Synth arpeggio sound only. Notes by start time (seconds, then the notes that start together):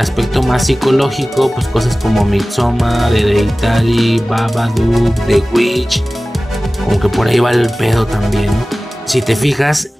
0.03 A4
0.14 D5
0.23 A4
0.34 F#5
0.43 A4
0.53 D5
0.62 A4
0.73 A5
0.82 A4
0.93 D5
1.02 A4
1.13 F#5
1.22 A4
1.33 D5
1.41 A4
1.52 A5
1.61 G#4
1.72 D#5
1.81 G#4
1.92 E5
2.01 G#4
2.12 D#5
2.21 G#4
2.31 G#5
2.40 G#4
2.51 D#5
2.60 G#4
2.71 F#5
2.80 E5
2.90 F#5
2.99 E5
3.10 G#4
3.19 A#4
3.30 D#5
3.39 A#4
3.50 F#5
3.59 A#4
3.70 D#5
3.79 F#5
3.89 B5
3.98 A#4
4.09 D#5
4.18 A#4
4.29 F#5
4.37 A#4
4.48 D#5
4.57 F#5
4.68 B5
4.77 G#4
4.88 C#5
4.97 G#4
5.07 E5
5.16 G#4
5.27 C#5
5.36 E5
5.47 G#5
5.56 G#4
5.67 C#5
5.76 G#4
5.86 E5
5.95 G#4
6.06 C#5
6.15 E5
6.26 G#5
6.35 A4
6.46 D5
6.54 A4
6.65 F#5
6.74 A4
6.85 D5
6.94 F#5
7.05 A5
7.14 A4
7.25 D5
7.34 A4
7.44 F#5
7.53 A4
7.64 D5
7.73 F#5
7.84 A5
7.93 G#4
8.04 D#5
8.13 G#4
8.23 E5
8.32 G#4
8.43 D#5
8.52 E5
8.63 G#5
8.71 G#4
8.82 D#5
8.91 D#5
9.02 F#5
9.11 E5
9.22 D#5
9.31 G#4